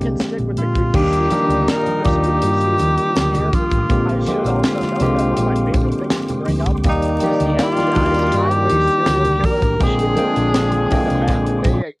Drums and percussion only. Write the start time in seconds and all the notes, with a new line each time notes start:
0.01 closed hi-hat
0.20 snare, closed hi-hat, high conga
0.38 closed hi-hat, low conga
0.57 closed hi-hat, muted conga, high conga
0.76 kick, closed hi-hat
0.94 kick, crash, tambourine, muted conga, low conga
1.13 closed hi-hat
1.31 closed hi-hat, tambourine, muted conga, high conga
1.50 closed hi-hat, tambourine
1.68 snare, closed hi-hat, tambourine, muted conga
1.86 closed hi-hat, high conga
2.04 kick, closed hi-hat, tambourine, muted conga, high conga, low conga
2.24 closed hi-hat
2.42 closed hi-hat, tambourine
2.61 closed hi-hat
2.78 closed hi-hat, tambourine, muted conga, high conga
2.98 closed hi-hat
3.16 snare, closed hi-hat, tambourine, muted conga, high conga
3.34 closed hi-hat, tambourine, low conga
3.53 kick, closed hi-hat, tambourine, muted conga, high conga
3.70 kick, closed hi-hat, tambourine
3.89 kick, closed hi-hat, tambourine, low conga
4.09 closed hi-hat
4.26 closed hi-hat, tambourine, muted conga, high conga
4.44 closed hi-hat, tambourine
4.63 snare, closed hi-hat, tambourine, muted conga
4.81 snare, closed hi-hat, high conga
4.99 closed hi-hat, tambourine, high conga, low conga
5.19 closed hi-hat, tambourine
5.36 closed hi-hat, tambourine, muted conga
5.56 closed hi-hat
5.74 kick, closed hi-hat, tambourine, muted conga, high conga
5.91 closed hi-hat
6.10 snare, closed hi-hat, tambourine, high conga
6.28 closed hi-hat, tambourine, low conga
6.48 open hi-hat, tambourine, muted conga, high conga
6.66 kick, closed hi-hat, tambourine
6.84 kick, closed hi-hat, tambourine, muted conga, low conga
7.02 closed hi-hat
7.20 closed hi-hat, tambourine, muted conga, high conga
7.40 closed hi-hat, tambourine
7.59 snare, closed hi-hat, tambourine, muted conga
7.76 snare, closed hi-hat, high conga
7.95 kick, open hi-hat, tambourine, muted conga, high conga, low conga
8.14 closed hi-hat, tambourine
8.32 closed hi-hat, tambourine, muted conga
8.51 closed hi-hat
8.70 closed hi-hat, tambourine, muted conga, high conga
8.88 closed hi-hat
9.06 snare, closed hi-hat, tambourine, muted conga, high conga
9.24 closed hi-hat, tambourine, low conga
9.43 kick, open hi-hat, tambourine, muted conga, high conga
9.62 kick, closed hi-hat, tambourine
9.80 kick, closed hi-hat, tambourine, muted conga, low conga
9.99 closed hi-hat
10.17 closed hi-hat, tambourine, muted conga, high conga
10.36 closed hi-hat, tambourine
10.54 snare, closed hi-hat, tambourine, muted conga
10.72 closed hi-hat, high conga
10.91 kick, open hi-hat, tambourine, high conga, low conga
11.10 closed hi-hat, tambourine
11.28 kick, closed hi-hat, tambourine
11.47 closed hi-hat
11.64 kick, closed hi-hat, tambourine, muted conga, high conga